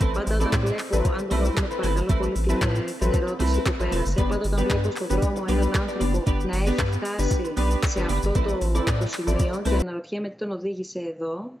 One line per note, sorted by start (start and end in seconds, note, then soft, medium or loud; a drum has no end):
0.00 0.19 A1 loud
0.00 0.15 A3 medium
0.00 0.22 C4 medium
0.00 0.14 C4 medium
0.00 0.22 E4 medium
0.00 0.14 E4 medium
0.00 0.22 A4 medium
0.00 0.22 B4 medium
0.00 0.13 B4 medium
0.00 kick loud
0.00 closed hi-hat medium
0.00 shaker medium
0.14 muted clean electric guitar stroke medium
0.14 shaker medium
0.26 0.46 A1 loud
0.26 muted clean electric guitar stroke soft
0.26 open hi-hat medium
0.26 shaker medium
0.40 0.51 A3 soft
0.40 0.69 C4 medium
0.40 0.51 C4 medium
0.40 0.51 E4 medium
0.40 0.69 E4 medium
0.40 0.69 A4 medium
0.40 0.51 B4 medium
0.40 0.69 D5 loud
0.40 shaker medium
0.52 0.71 A2 loud
0.52 muted clean electric guitar stroke soft
0.52 kick loud
0.52 snare medium
0.52 clap loud
0.52 closed hi-hat medium
0.52 shaker medium
0.67 muted clean electric guitar stroke soft
0.67 shaker medium
0.79 clap medium
0.79 open hi-hat medium
0.79 shaker medium
0.93 1.02 A1 loud
0.93 1.13 C4 medium
0.93 1.13 E4 medium
0.93 1.14 A4 medium
0.93 1.14 B4 loud
0.93 muted clean electric guitar stroke soft
0.93 shaker medium
1.05 muted clean electric guitar stroke soft
1.05 kick loud
1.05 closed hi-hat medium
1.05 shaker medium
1.19 muted clean electric guitar stroke soft
1.19 shaker medium
1.31 1.50 B1 medium
1.31 1.45 A3 medium
1.31 1.52 C4 medium
1.31 1.45 C4 medium
1.31 1.53 E4 medium
1.31 1.44 E4 medium
1.31 1.53 A4 medium
1.31 1.53 B4 loud
1.31 1.43 B4 medium
1.31 open hi-hat medium
1.31 shaker medium
1.44 1.56 A3 medium
1.44 1.56 C4 medium
1.44 1.55 E4 medium
1.44 1.55 B4 medium
1.44 shaker medium
1.57 kick loud
1.57 snare loud
1.57 clap loud
1.57 closed hi-hat medium
1.57 shaker medium
1.71 1.92 C4 medium
1.71 1.92 E4 medium
1.71 1.92 A4 medium
1.71 1.92 B4 loud
1.71 muted clean electric guitar stroke medium
1.71 shaker medium
1.83 2.02 G1 medium
1.83 1.98 A3 medium
1.83 1.97 C4 medium
1.83 1.96 E4 medium
1.83 1.96 B4 medium
1.83 open hi-hat medium
1.83 shaker medium
1.97 muted clean electric guitar stroke medium
1.97 shaker medium
2.09 2.28 A1 loud
2.09 2.24 A3 medium
2.09 2.31 C4 medium
2.09 2.23 C4 medium
2.09 2.31 E4 medium
2.09 2.22 E4 loud
2.09 2.31 A4 medium
2.09 2.31 B4 loud
2.09 2.22 B4 medium
2.09 kick loud
2.09 closed hi-hat medium
2.09 shaker medium
2.23 muted clean electric guitar stroke medium
2.23 shaker medium
2.35 2.54 A1 loud
2.35 muted clean electric guitar stroke soft
2.35 open hi-hat medium
2.35 shaker medium
2.49 2.60 A3 medium
2.49 2.77 C4 medium
2.49 2.60 C4 medium
2.49 2.77 E4 medium
2.49 2.60 E4 medium
2.49 2.77 A4 medium
2.49 2.60 B4 medium
2.49 2.77 B4 loud
2.49 shaker medium
2.61 2.80 A2 loud
2.61 muted clean electric guitar stroke soft
2.61 kick loud
2.61 snare medium
2.61 clap loud
2.61 closed hi-hat medium
2.61 shaker medium
2.75 muted clean electric guitar stroke soft
2.75 shaker medium
2.88 open hi-hat medium
2.88 shaker medium
3.01 3.10 A1 loud
3.01 3.22 C4 medium
3.01 3.22 E4 medium
3.01 3.22 A4 medium
3.01 3.22 B4 loud
3.01 muted clean electric guitar stroke soft
3.01 shaker medium
3.14 muted clean electric guitar stroke soft
3.14 kick loud
3.14 closed hi-hat medium
3.14 shaker medium
3.27 muted clean electric guitar stroke soft
3.27 shaker medium
3.39 3.59 C2 medium
3.39 3.54 A3 medium
3.39 3.61 C4 medium
3.39 3.53 C4 medium
3.39 3.61 E4 medium
3.39 3.53 E4 medium
3.39 3.61 A4 medium
3.39 3.61 B4 loud
3.39 3.52 B4 loud
3.39 open hi-hat medium
3.39 shaker medium
3.53 3.64 A3 medium
3.53 3.65 C4 medium
3.53 3.64 E4 medium
3.53 3.64 B4 medium
3.53 shaker medium
3.65 muted clean electric guitar stroke soft
3.65 kick loud
3.65 snare loud
3.65 clap loud
3.65 closed hi-hat medium
3.65 shaker medium
3.79 3.89 A1 medium
3.79 4.00 C4 medium
3.79 4.00 E4 medium
3.79 4.01 A4 medium
3.79 4.01 B4 loud
3.79 muted clean electric guitar stroke soft
3.79 shaker medium
3.91 4.02 E1 medium
3.91 4.07 A3 medium
3.91 4.06 C4 medium
3.91 4.05 E4 medium
3.91 4.04 B4 loud
3.91 open hi-hat medium
3.91 shaker medium
4.06 4.15 F#1 medium
4.06 muted clean electric guitar stroke soft
4.06 shaker medium
4.18 4.37 G1 loud
4.18 4.33 B3 medium
4.18 4.39 B3 medium
4.18 4.39 D4 medium
4.18 4.32 D4 medium
4.18 4.39 G4 medium
4.18 4.31 G4 loud
4.18 4.40 B4 loud
4.18 4.31 B4 loud
4.18 kick loud
4.18 closed hi-hat medium
4.18 shaker medium
4.32 muted clean electric guitar stroke medium
4.32 shaker medium
4.44 4.63 G1 loud
4.44 muted clean electric guitar stroke soft
4.44 open hi-hat medium
4.44 shaker medium
4.58 4.86 B3 medium
4.58 4.69 B3 medium
4.58 4.86 D4 medium
4.58 4.69 D4 medium
4.58 4.86 G4 medium
4.58 4.69 G4 medium
4.58 4.68 B4 medium
4.58 4.86 B4 loud
4.58 shaker medium
4.70 4.89 G2 loud
4.70 muted clean electric guitar stroke soft
4.70 kick loud
4.70 snare medium
4.70 clap loud
4.70 closed hi-hat medium
4.70 shaker medium
4.84 muted clean electric guitar stroke soft
4.84 shaker medium
4.96 clap medium
4.96 open hi-hat medium
4.96 shaker medium
5.10 5.19 G1 loud
5.10 5.31 B3 medium
5.10 5.31 D4 medium
5.10 5.31 G4 medium
5.10 5.31 B4 loud
5.10 muted clean electric guitar stroke medium
5.10 shaker medium
5.22 muted clean electric guitar stroke soft
5.22 kick loud
5.22 closed hi-hat medium
5.22 shaker medium
5.36 muted clean electric guitar stroke soft
5.36 shaker medium
5.48 5.67 B1 medium
5.48 5.63 B3 medium
5.48 5.70 B3 medium
5.48 5.70 D4 medium
5.48 5.62 D4 medium
5.48 5.70 G4 medium
5.48 5.61 G4 medium
5.48 5.70 B4 loud
5.48 5.61 B4 medium
5.48 open hi-hat medium
5.48 shaker medium
5.62 5.74 B3 medium
5.62 5.73 D4 medium
5.62 5.73 G4 medium
5.62 5.73 B4 medium
5.62 shaker medium
5.74 kick loud
5.74 snare loud
5.74 clap loud
5.74 closed hi-hat medium
5.74 shaker medium
5.88 6.09 B3 medium
5.88 6.09 D4 medium
5.88 6.09 G4 medium
5.88 6.09 D5 loud
5.88 muted clean electric guitar stroke medium
5.88 shaker medium
6.00 6.19 F#1 loud
6.00 6.15 B3 medium
6.00 6.14 D4 medium
6.00 6.14 G4 medium
6.00 6.13 B4 medium
6.00 open hi-hat medium
6.00 shaker medium
6.14 muted clean electric guitar stroke soft
6.14 shaker medium
6.26 6.46 G1 loud
6.26 6.42 B3 medium
6.26 6.48 B3 medium
6.26 6.48 D4 medium
6.26 6.40 D4 medium
6.26 6.48 G4 medium
6.26 6.40 G4 loud
6.26 6.48 B4 medium
6.26 6.39 B4 medium
6.26 kick loud
6.26 closed hi-hat medium
6.26 shaker medium
6.40 muted clean electric guitar stroke soft
6.40 shaker medium
6.53 6.72 G1 loud
6.53 muted clean electric guitar stroke soft
6.53 open hi-hat medium
6.53 shaker medium
6.66 6.95 B3 medium
6.66 6.78 B3 soft
6.66 6.95 D4 medium
6.66 6.78 D4 medium
6.66 6.95 G4 medium
6.66 6.77 G4 medium
6.66 6.77 B4 medium
6.66 6.95 B4 loud
6.66 shaker medium
6.79 6.97 G2 loud
6.79 muted clean electric guitar stroke soft
6.79 kick loud
6.79 snare medium
6.79 clap loud
6.79 closed hi-hat medium
6.79 shaker medium
6.93 muted clean electric guitar stroke medium
6.93 shaker medium
7.05 open hi-hat medium
7.05 shaker medium
7.19 7.28 G1 medium
7.19 7.40 B3 medium
7.19 7.40 D4 medium
7.19 7.40 G4 medium
7.19 7.40 B4 loud
7.19 muted clean electric guitar stroke soft
7.19 shaker medium
7.31 muted clean electric guitar stroke soft
7.31 kick loud
7.31 closed hi-hat medium
7.31 shaker medium
7.45 muted clean electric guitar stroke medium
7.45 shaker medium
7.57 7.76 B1 loud
7.57 7.71 B3 medium
7.57 7.78 B3 medium
7.57 7.78 D4 medium
7.57 7.71 D4 medium
7.57 7.79 G4 medium
7.57 7.70 G4 medium
7.57 7.79 B4 loud
7.57 7.69 B4 medium
7.57 open hi-hat medium
7.57 shaker medium
7.71 7.82 B3 medium
7.71 7.82 D4 medium
7.71 7.82 G4 medium
7.71 7.81 B4 medium
7.71 shaker medium
7.83 muted clean electric guitar stroke soft
7.83 kick loud
7.83 snare loud
7.83 clap loud
7.83 closed hi-hat medium
7.83 shaker medium
7.97 8.06 G1 medium
7.97 8.18 B3 medium
7.97 8.18 D4 medium
7.97 8.18 G4 medium
7.97 8.18 B4 loud
7.97 muted clean electric guitar stroke soft
7.97 shaker medium
8.09 8.19 F#1 medium
8.09 8.24 B3 medium
8.09 8.23 D4 medium
8.09 8.22 G4 medium
8.09 8.22 B4 medium
8.09 open hi-hat medium
8.09 shaker medium
8.23 8.32 G1 medium
8.23 muted clean electric guitar stroke medium
8.23 shaker medium
8.35 8.54 A1 loud
8.35 8.50 A3 medium
8.35 8.57 C4 medium
8.35 8.49 C4 medium
8.35 8.57 E4 medium
8.35 8.48 E4 medium
8.35 8.57 A4 medium
8.35 8.57 B4 loud
8.35 8.48 B4 medium
8.35 kick loud
8.35 closed hi-hat medium
8.35 shaker medium
8.49 muted clean electric guitar stroke soft
8.49 shaker medium
8.61 8.80 A1 loud
8.61 muted clean electric guitar stroke soft
8.61 open hi-hat medium
8.61 shaker medium
8.75 8.86 A3 medium
8.75 9.03 C4 medium
8.75 8.86 C4 medium
8.75 9.03 E4 medium
8.75 8.86 E4 medium
8.75 9.03 A4 medium
8.75 8.86 B4 medium
8.75 9.03 D5 loud
8.75 shaker medium
8.87 9.06 A2 loud
8.87 muted clean electric guitar stroke soft
8.87 kick loud
8.87 snare medium
8.87 clap loud
8.87 closed hi-hat medium
8.87 shaker medium
9.01 muted clean electric guitar stroke soft
9.01 shaker medium
9.13 clap medium
9.13 open hi-hat medium
9.13 shaker medium
9.27 9.36 A1 loud
9.27 9.48 C4 medium
9.27 9.48 E4 medium
9.27 9.48 A4 medium
9.27 9.48 D5 loud
9.27 muted clean electric guitar stroke soft
9.27 shaker medium
9.39 muted clean electric guitar stroke soft
9.39 kick loud
9.39 closed hi-hat medium
9.39 shaker medium
9.53 muted clean electric guitar stroke soft
9.53 shaker medium
9.65 9.82 C2 loud
9.65 9.80 A3 medium
9.65 9.82 C4 medium
9.65 9.79 C4 loud
9.65 9.82 E4 medium
9.65 9.79 E4 medium
9.65 9.82 A4 medium
9.65 9.82 B4 loud
9.65 9.78 B4 loud
9.65 open hi-hat medium
9.65 shaker medium
9.79 9.82 B4 medium